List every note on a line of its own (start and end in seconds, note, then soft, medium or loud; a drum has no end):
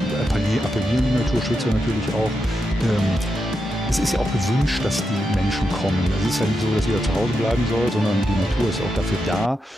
0.00 0.26 C5 medium
0.07 0.26 D2 medium
0.07 0.24 D3 medium
0.07 0.26 A3 medium
0.07 0.25 D4 medium
0.07 crash medium
0.26 0.44 D2 medium
0.26 0.43 D3 medium
0.26 0.44 A3 medium
0.26 0.44 D4 medium
0.26 0.62 D5 medium
0.26 kick loud
0.26 crash medium
0.44 0.62 D2 medium
0.44 0.60 D3 medium
0.44 0.61 A3 loud
0.44 0.61 D4 loud
0.44 crash medium
0.61 0.80 D2 medium
0.61 0.78 D3 medium
0.61 0.80 A3 medium
0.61 0.80 D4 medium
0.61 1.69 D5 medium
0.61 snare loud
0.61 crash medium
0.79 0.99 D2 medium
0.79 0.98 D3 medium
0.79 0.99 A3 medium
0.79 0.99 D4 loud
0.79 crash medium
0.98 1.34 D2 medium
0.98 1.15 D3 medium
0.98 1.17 A3 loud
0.98 1.16 D4 loud
0.98 kick loud
0.98 crash medium
1.16 1.34 D3 medium
1.16 1.36 A3 medium
1.16 1.36 D4 medium
1.16 crash medium
1.26 kick medium
1.35 1.53 D2 medium
1.35 1.52 D3 loud
1.35 1.53 A3 loud
1.35 1.53 D4 loud
1.35 snare loud
1.35 crash medium
1.53 1.71 C3 medium
1.53 1.70 D3 medium
1.53 1.71 A3 medium
1.53 1.72 D4 loud
1.53 crash medium
1.71 1.89 D2 medium
1.71 1.88 D3 medium
1.71 1.89 A3 medium
1.71 1.89 D4 medium
1.71 kick loud
1.71 crash medium
1.89 2.07 D2 medium
1.89 2.07 D3 medium
1.89 2.07 A3 loud
1.89 2.08 D4 loud
1.89 crash medium
2.07 2.43 B1 medium
2.07 2.24 D3 medium
2.07 2.25 A3 medium
2.07 2.25 D4 medium
2.07 snare loud
2.07 crash medium
2.26 2.43 D3 medium
2.26 2.43 A3 medium
2.26 2.43 D4 medium
2.26 crash medium
2.44 2.79 A1 medium
2.44 2.60 A2 medium
2.44 2.62 E3 loud
2.44 2.61 A3 loud
2.44 kick loud
2.44 crash medium
2.61 2.78 A2 medium
2.61 2.79 E3 medium
2.61 2.79 A3 medium
2.61 crash medium
2.71 kick medium
2.79 2.98 C2 medium
2.79 2.96 A2 loud
2.79 2.98 E3 loud
2.79 2.98 A3 loud
2.79 2.97 C5 medium
2.79 2.97 E5 medium
2.79 snare loud
2.79 crash medium
2.97 3.16 A1 medium
2.97 3.14 A2 medium
2.97 3.15 E3 loud
2.97 3.15 A3 loud
2.97 3.15 C5 medium
2.97 3.16 E5 medium
2.97 crash medium
3.15 3.34 A1 medium
3.15 3.32 A2 medium
3.15 3.33 E3 medium
3.15 3.33 A3 loud
3.15 3.36 C5 medium
3.15 3.37 E5 medium
3.15 kick loud
3.15 crash medium
3.33 3.53 A1 medium
3.33 3.50 A2 loud
3.33 3.51 E3 medium
3.33 3.52 A3 loud
3.33 3.52 D5 medium
3.33 3.53 G5 medium
3.33 crash medium
3.51 3.70 A1 medium
3.51 3.69 A2 medium
3.51 3.69 E3 medium
3.51 3.70 A3 medium
3.51 3.70 D5 medium
3.51 3.71 G5 medium
3.51 snare loud
3.51 crash medium
3.70 3.89 A1 medium
3.70 3.86 A2 medium
3.70 3.87 E3 loud
3.70 3.88 A3 medium
3.70 3.89 D5 medium
3.70 crash medium
3.74 3.90 G5 medium
3.87 4.24 C2 medium
3.87 4.05 C3 medium
3.87 4.06 G3 loud
3.87 4.06 C4 loud
3.87 kick loud
3.87 crash medium
3.91 4.60 G5 loud
4.06 4.24 C3 medium
4.06 4.24 G3 medium
4.06 4.25 C4 medium
4.06 crash medium
4.16 kick medium
4.25 4.43 C2 medium
4.25 4.41 C3 medium
4.25 4.42 G3 loud
4.25 4.43 C4 loud
4.25 snare loud
4.25 crash medium
4.42 4.61 A2 medium
4.42 4.59 C3 medium
4.42 4.60 G3 medium
4.42 4.60 C4 medium
4.42 crash medium
4.61 4.79 C2 medium
4.61 4.77 C3 medium
4.61 4.78 G3 medium
4.61 4.78 C4 medium
4.61 kick loud
4.61 crash medium
4.78 4.97 C2 medium
4.78 4.95 C3 medium
4.78 4.96 G3 loud
4.78 4.96 C4 loud
4.78 4.99 D5 loud
4.78 crash medium
4.96 5.33 G2 medium
4.96 5.13 C3 medium
4.96 5.13 G3 medium
4.96 5.14 C4 medium
4.96 5.18 E5 medium
4.96 snare loud
4.96 crash medium
5.14 5.32 C3 medium
5.14 5.32 G3 medium
5.14 5.33 C4 medium
5.14 5.70 G5 medium
5.14 crash medium
5.33 5.69 D2 medium
5.33 5.51 D3 medium
5.33 5.51 A3 loud
5.33 5.52 D4 loud
5.33 6.22 F4 medium
5.33 kick loud
5.33 crash medium
5.51 5.69 D3 medium
5.51 5.69 A3 loud
5.51 5.70 D4 medium
5.51 crash medium
5.61 kick medium
5.69 5.87 F2 medium
5.69 5.87 D3 medium
5.69 5.88 A3 loud
5.69 5.88 D4 loud
5.69 5.88 D5 medium
5.69 snare loud
5.69 crash medium
5.87 6.06 D2 medium
5.87 6.04 D3 medium
5.87 6.05 A3 medium
5.87 6.05 D4 medium
5.87 6.08 A4 medium
5.87 crash medium
6.05 6.23 D2 medium
6.05 6.23 D3 medium
6.05 6.24 A3 medium
6.05 6.24 D4 medium
6.05 6.25 G4 medium
6.05 kick loud
6.05 crash medium
6.24 6.42 D2 medium
6.24 6.41 D3 loud
6.24 6.43 A3 loud
6.24 6.43 D4 loud
6.24 6.41 F4 medium
6.24 6.42 A4 medium
6.24 crash medium
6.42 6.60 D2 medium
6.42 6.59 D3 medium
6.42 6.61 A3 medium
6.42 6.60 D4 loud
6.42 7.13 F4 loud
6.42 6.79 F4 medium
6.42 snare loud
6.42 crash medium
6.60 6.78 D2 medium
6.60 6.77 D3 medium
6.60 6.78 A3 medium
6.60 6.77 D4 medium
6.60 crash medium
6.78 7.14 D2 medium
6.78 6.94 D3 medium
6.78 6.96 A3 loud
6.78 6.96 D4 loud
6.78 7.67 F4 loud
6.78 kick loud
6.78 crash medium
6.96 7.12 D3 medium
6.96 7.14 A3 loud
6.96 7.13 D4 loud
6.96 crash medium
7.06 kick medium
7.13 7.33 D2 medium
7.13 7.32 D3 medium
7.13 7.33 A3 loud
7.13 7.33 D4 loud
7.13 snare loud
7.13 crash medium
7.33 7.50 C3 medium
7.33 7.49 D3 medium
7.33 7.50 A3 medium
7.33 7.51 D4 medium
7.33 crash medium
7.51 7.69 D2 medium
7.51 7.68 D3 medium
7.51 7.69 A3 medium
7.51 7.69 D4 loud
7.51 kick loud
7.51 crash medium
7.68 7.87 D2 medium
7.68 7.85 D3 loud
7.68 7.86 A3 loud
7.68 7.87 D4 loud
7.68 7.86 F4 medium
7.68 crash medium
7.87 8.23 A2 medium
7.87 8.03 D3 medium
7.87 8.04 A3 medium
7.87 8.05 D4 medium
7.87 8.23 F4 medium
7.87 8.00 A5 loud
7.87 snare loud
7.87 crash medium
8.01 8.22 D3 medium
8.01 8.23 A3 medium
8.01 8.13 D5 loud
8.01 crash medium
8.06 8.23 D4 loud
8.13 8.24 C5 medium
8.23 8.59 A1 medium
8.23 8.39 A2 medium
8.23 8.40 E3 medium
8.23 8.40 A3 loud
8.23 9.13 C4 loud
8.23 9.13 E4 loud
8.23 8.35 A5 medium
8.23 kick loud
8.23 crash medium
8.36 8.57 A2 medium
8.36 8.47 D5 medium
8.41 8.59 E3 medium
8.41 8.58 A3 medium
8.41 crash medium
8.47 8.59 C5 medium
8.47 kick medium
8.58 8.78 C2 medium
8.58 8.75 A2 loud
8.58 8.77 E3 loud
8.58 8.77 A3 loud
8.58 9.31 A4 loud
8.58 snare loud
8.58 crash medium
8.76 8.96 A1 loud
8.76 8.94 A2 medium
8.76 8.95 E3 medium
8.76 8.96 A3 loud
8.76 crash medium
8.95 9.14 A1 medium
8.95 9.11 A2 medium
8.95 9.12 E3 medium
8.95 9.12 A3 medium
8.95 kick loud
8.95 crash medium
9.12 9.32 A1 medium
9.12 9.30 A2 loud
9.12 9.30 E3 loud
9.12 9.31 A3 loud
9.12 9.32 C4 medium
9.12 9.31 E4 medium
9.12 crash medium
9.17 9.32 A2 medium
9.31 9.47 A1 medium
9.31 9.47 A2 medium
9.31 9.47 E3 medium
9.31 9.47 A3 medium
9.31 9.47 C4 medium
9.31 9.47 E4 medium
9.31 snare loud
9.31 crash medium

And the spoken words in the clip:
appellieren die Naturschützer natürlich auch. Ähm, es ist ja auch gewünscht, dass die Menschen kommen. Es ist ja nicht so, dass jeder zu Hause bleiben soll, sondern die Natur ist ja auch dafür da,